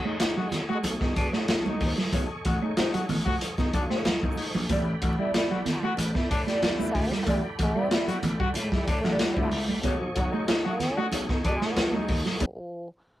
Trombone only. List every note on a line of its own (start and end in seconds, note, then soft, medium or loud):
0.05 0.17 D#4 medium
0.20 0.34 D#4 medium
0.37 0.46 F#4 medium
0.69 0.78 F#4 loud
1.01 1.13 D#4 medium
1.16 1.27 D4 medium
1.66 1.92 D#4 medium
2.45 2.59 F#4 loud
2.62 2.74 D#4 medium
2.76 2.90 D#4 loud
2.94 3.03 F#4 medium
3.25 3.35 F#4 loud
3.58 3.70 D#4 loud
3.74 3.84 D4 loud
4.23 4.48 D#4 medium
5.02 5.15 F#4 medium
5.19 5.31 E4 loud
5.34 5.48 E4 loud
5.51 5.60 F#4 medium
5.84 5.93 F#4 loud
6.16 6.28 E4 medium
6.30 6.41 D4 loud
6.79 7.05 E4 medium
7.58 7.72 F#4 medium
7.76 7.88 E4 medium
7.91 8.05 E4 loud
8.08 8.17 F#4 loud
8.40 8.49 F#4 loud
8.73 8.85 E4 medium
8.88 8.98 D4 medium
9.37 9.62 E4 medium
10.15 10.29 F#4 loud
10.32 10.45 D#4 loud
10.48 10.62 D#4 medium
10.64 10.74 F#4 loud
10.97 11.06 F#4 loud
11.29 11.41 D#4 medium
11.44 11.55 D4 medium
11.93 12.19 D#4 loud